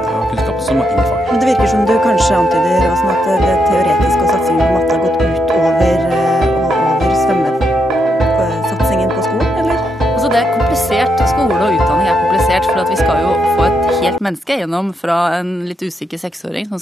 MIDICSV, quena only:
0, 0, Header, 1, 2, 480
1, 0, Start_track
1, 0, Tempo, 600601
1, 784, Time_signature, 4, 2, 24, 8
1, 11334, End_track
2, 0, Start_track
2, 0, Title_t, "Quena"
2, 0, Program_c, 0, 77
2, 0, Note_on_c, 0, 81, 86
2, 269, Note_off_c, 0, 81, 0
2, 541, Note_on_c, 0, 77, 97
2, 1018, Note_on_c, 0, 79, 111
2, 1030, Note_off_c, 0, 77, 0
2, 1484, Note_off_c, 0, 79, 0
2, 1489, Note_on_c, 0, 81, 127
2, 2693, Note_on_c, 0, 80, 127
2, 2705, Note_off_c, 0, 81, 0
2, 3663, Note_on_c, 0, 76, 98
2, 3675, Note_off_c, 0, 80, 0
2, 4173, Note_off_c, 0, 76, 0
2, 4389, Note_on_c, 0, 76, 106
2, 4841, Note_off_c, 0, 76, 0
2, 4873, Note_on_c, 0, 79, 103
2, 5322, Note_off_c, 0, 79, 0
2, 5350, Note_on_c, 0, 83, 102
2, 5381, Note_on_c, 0, 81, 111
2, 5389, Note_off_c, 0, 83, 0
2, 5576, Note_off_c, 0, 81, 0
2, 5602, Note_on_c, 0, 79, 119
2, 6047, Note_off_c, 0, 79, 0
2, 6080, Note_on_c, 0, 80, 80
2, 6106, Note_on_c, 0, 79, 87
2, 6114, Note_off_c, 0, 80, 0
2, 6301, Note_off_c, 0, 79, 0
2, 6326, Note_on_c, 0, 76, 97
2, 6769, Note_off_c, 0, 76, 0
2, 8255, Note_on_c, 0, 77, 105
2, 8690, Note_off_c, 0, 77, 0
2, 8718, Note_on_c, 0, 79, 108
2, 9162, Note_off_c, 0, 79, 0
2, 9194, Note_on_c, 0, 80, 127
2, 9282, Note_off_c, 0, 80, 0
2, 9282, Note_on_c, 0, 81, 127
2, 10356, Note_off_c, 0, 81, 0
2, 10383, Note_on_c, 0, 80, 120
2, 11334, Note_off_c, 0, 80, 0
2, 11334, End_track
0, 0, End_of_file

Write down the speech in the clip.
av kunnskapen som må inn i faget. Men det virker som du kanskje antyder Åsen, at det teoretiske og satsingen på matte har gått ut over, over over svømmesatsingen på skolen, eller? Altså det er komplisert. Skole og utdanning er komplisert. For vi skal jo få et helt menneske gjennom fra en litt usikker seksåring som